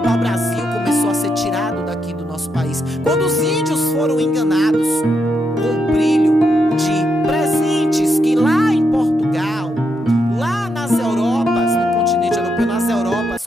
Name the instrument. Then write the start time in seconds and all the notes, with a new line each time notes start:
steel-string acoustic guitar
Already playing: F4
0.03 A#2 E4
0.58 F4
0.86 D4
1.71 F2
2.54 C3
3.06 D3 A#4
3.38 D#3 D#4
4.20 D#4
4.74 A#4
5.03 A#2
5.57 G4
5.88 D#4
6.41 F4
6.71 D#3 F4
7.24 G4
7.53 D#4
8.38 A#2
9.22 C#3
9.76 C3
10.06 A#2
10.89 A#3 E4
11.46 F4
11.73 F2
12.31 G#4
12.58 A#3
13.12 G#4